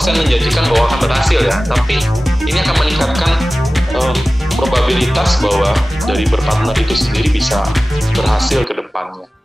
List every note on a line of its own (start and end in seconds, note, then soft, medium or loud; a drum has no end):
0.00 0.23 A1 medium
0.00 0.17 A3 medium
0.00 open hi-hat medium
0.00 shaker loud
0.15 0.21 C3 loud
0.15 snare medium
0.15 closed hi-hat medium
0.15 shaker soft
0.26 0.61 A1 loud
0.26 0.34 B2 medium
0.26 kick loud
0.26 closed hi-hat medium
0.26 ride medium
0.26 high conga medium
0.26 shaker soft
0.40 0.49 D3 loud
0.40 closed hi-hat soft
0.40 shaker soft
0.51 0.67 A2 loud
0.51 snare medium
0.51 mid tom loud
0.51 open hi-hat loud
0.51 shaker medium
0.64 0.98 E1 loud
0.64 0.74 C3 medium
0.64 clap soft
0.64 closed hi-hat medium
0.64 high conga soft
0.64 shaker soft
0.76 0.84 D3 loud
0.76 kick loud
0.76 clap loud
0.76 closed hi-hat medium
0.76 ride medium
0.76 shaker medium
0.90 0.96 C4 medium
0.90 snare medium
0.90 closed hi-hat soft
0.90 shaker soft
1.01 1.22 A1 loud
1.01 1.13 C3 medium
1.01 mid tom loud
1.01 open hi-hat loud
1.01 high conga medium
1.01 shaker medium
1.15 1.21 A2 medium
1.15 snare medium
1.15 closed hi-hat medium
1.15 shaker soft
1.26 1.38 A1 medium
1.26 1.31 A2 medium
1.26 kick loud
1.26 closed hi-hat medium
1.26 ride medium
1.26 shaker medium
1.39 1.52 C3 medium
1.39 closed hi-hat soft
1.39 mid tom loud
1.39 high conga soft
1.39 shaker soft
1.51 1.86 A1 loud
1.51 1.67 A3 medium
1.51 open hi-hat loud
1.51 shaker loud
1.65 1.71 C3 loud
1.65 closed hi-hat medium
1.65 shaker soft
1.75 1.84 B2 medium
1.75 kick loud
1.75 clap loud
1.75 closed hi-hat medium
1.75 ride medium
1.75 high conga medium
1.75 shaker medium
1.90 2.23 A1 medium
1.90 1.99 D3 loud
1.90 closed hi-hat soft
2.01 2.17 A2 loud
2.01 open hi-hat medium
2.01 shaker loud
2.15 2.24 C3 medium
2.15 closed hi-hat medium
2.15 shaker soft
2.26 2.61 C2 loud
2.26 2.34 F3 loud
2.26 kick loud
2.26 closed hi-hat medium
2.26 ride medium
2.26 high conga medium
2.26 shaker medium
2.40 2.46 D#4 medium
2.40 closed hi-hat soft
2.40 shaker soft
2.50 2.63 D#3 medium
2.50 mid tom loud
2.50 open hi-hat loud
2.50 shaker medium
2.65 2.98 G1 loud
2.65 2.71 C3 medium
2.65 closed hi-hat medium
2.65 high conga soft
2.65 shaker soft
2.76 2.81 C3 medium
2.76 kick loud
2.76 clap loud
2.76 closed hi-hat medium
2.76 ride medium
2.76 shaker medium
2.90 3.02 D#3 medium
2.90 snare medium
2.90 closed hi-hat soft
2.90 shaker soft
3.01 3.22 C2 loud
3.01 3.16 C4 medium
3.01 mid tom loud
3.01 open hi-hat loud
3.01 high conga medium
3.01 shaker medium
3.15 3.21 D#3 loud
3.15 snare medium
3.15 closed hi-hat medium
3.15 shaker soft
3.25 3.38 C2 medium
3.25 3.34 D3 medium
3.25 kick loud
3.25 closed hi-hat medium
3.25 mid tom loud
3.25 ride medium
3.25 shaker medium
3.40 3.49 F3 loud
3.40 closed hi-hat soft
3.40 high conga soft
3.40 shaker soft
3.51 3.86 C2 loud
3.51 3.66 C3 loud
3.51 open hi-hat loud
3.51 shaker medium
3.65 3.74 D#3 medium
3.65 closed hi-hat medium
3.65 mid tom medium
3.65 shaker soft
3.76 3.84 F3 loud
3.76 kick loud
3.76 clap loud
3.76 closed hi-hat medium
3.76 ride medium
3.76 high conga medium
3.76 shaker medium
3.90 4.23 C2 medium
3.90 3.96 D#4 medium
3.90 closed hi-hat soft
4.01 4.12 D#3 medium
4.01 open hi-hat loud
4.01 shaker loud
4.15 4.21 C3 medium
4.15 snare medium
4.15 closed hi-hat medium
4.15 shaker soft
4.26 4.61 C2 loud
4.26 4.30 C3 medium
4.26 kick loud
4.26 closed hi-hat medium
4.26 ride medium
4.26 high conga medium
4.26 shaker soft
4.40 4.52 D#3 medium
4.40 closed hi-hat soft
4.40 shaker soft
4.51 4.66 C4 medium
4.51 snare medium
4.51 mid tom loud
4.51 open hi-hat loud
4.51 shaker loud
4.64 4.98 G1 loud
4.64 4.71 D#3 loud
4.64 clap soft
4.64 closed hi-hat soft
4.64 high conga soft
4.64 shaker soft
4.76 4.84 D3 medium
4.76 kick loud
4.76 clap loud
4.76 closed hi-hat medium
4.76 ride medium
4.76 shaker medium
4.90 4.99 F3 loud
4.90 snare medium
4.90 closed hi-hat soft
4.90 shaker soft
5.01 5.22 C2 loud
5.01 5.16 C3 loud
5.01 mid tom medium
5.01 open hi-hat medium
5.01 high conga medium
5.01 shaker medium
5.15 5.24 D#3 medium
5.15 snare medium
5.15 closed hi-hat soft
5.15 shaker soft
5.26 5.38 C2 medium
5.26 5.34 F3 loud
5.26 kick loud
5.26 closed hi-hat medium
5.26 ride medium
5.26 shaker medium
5.40 5.46 D#4 medium
5.40 closed hi-hat soft
5.40 mid tom loud
5.40 high conga soft
5.40 shaker soft
5.51 5.86 C2 loud
5.51 5.63 D#3 medium
5.51 open hi-hat loud
5.51 shaker loud
5.65 5.71 C3 medium
5.65 closed hi-hat medium
5.65 shaker soft
5.76 5.81 C3 medium
5.76 kick loud
5.76 clap loud
5.76 closed hi-hat soft
5.76 ride medium
5.76 high conga medium
5.76 shaker medium
5.90 6.23 C2 medium
5.90 6.02 D#3 medium
5.90 closed hi-hat soft
5.90 shaker soft
6.00 6.17 C4 medium
6.00 open hi-hat medium
6.00 shaker medium
6.15 6.21 D#3 loud
6.15 closed hi-hat medium
6.15 shaker soft
6.26 6.61 A1 loud
6.26 6.34 B2 medium
6.26 kick loud
6.26 closed hi-hat medium
6.26 ride medium
6.26 high conga medium
6.26 shaker medium
6.40 6.49 D3 loud
6.40 closed hi-hat soft
6.40 shaker soft
6.51 6.67 A2 loud
6.51 mid tom loud
6.51 open hi-hat loud
6.51 shaker medium
6.65 6.98 E1 loud
6.65 6.74 C3 medium
6.65 closed hi-hat medium
6.65 high conga soft
6.65 shaker soft
6.76 6.84 D3 loud
6.76 kick loud
6.76 clap loud
6.76 closed hi-hat medium
6.76 ride medium
6.76 shaker medium
6.90 6.96 C4 medium
6.90 snare medium
6.90 closed hi-hat soft
6.90 shaker soft
7.01 7.22 A1 loud
7.01 7.13 C3 medium
7.01 mid tom medium
7.01 open hi-hat medium
7.01 high conga medium
7.01 shaker medium
7.15 7.21 A2 medium
7.15 snare medium
7.15 closed hi-hat medium
7.15 shaker soft
7.26 7.38 A1 medium
7.26 7.31 A2 medium
7.26 kick loud
7.26 closed hi-hat medium
7.26 mid tom loud
7.26 ride medium
7.26 shaker soft
7.40 7.53 C3 medium
7.40 closed hi-hat soft
7.40 high conga soft
7.40 shaker soft
7.51 7.86 A1 loud
7.51 7.59 A3 medium
7.51 open hi-hat loud
7.51 shaker loud
7.65 7.71 A2 medium
7.65 closed hi-hat medium
7.65 mid tom medium
7.65 shaker soft
7.76 7.84 B2 medium
7.76 kick loud
7.76 clap loud
7.76 closed hi-hat medium
7.76 ride medium
7.76 high conga medium
7.76 shaker soft
7.90 8.23 A1 medium
7.90 7.99 D3 loud
7.90 closed hi-hat soft
8.01 8.17 A2 loud
8.01 open hi-hat medium
8.01 shaker loud
8.15 8.24 C3 medium
8.15 snare medium
8.15 closed hi-hat medium
8.15 shaker soft
8.26 8.61 A1 loud
8.26 8.34 D3 loud
8.26 kick loud
8.26 closed hi-hat medium
8.26 ride medium
8.26 high conga medium
8.26 shaker soft
8.39 8.46 C4 medium
8.39 closed hi-hat soft
8.39 shaker soft
8.51 8.63 C3 medium
8.51 snare medium
8.51 mid tom medium
8.51 open hi-hat loud
8.51 shaker medium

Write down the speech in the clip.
menjanjikan bahwa akan berhasil ya, tapi ini akan meningkatkan uh, probabilitas bahwa dari berpartner itu sendiri bisa berhasil ke depannya.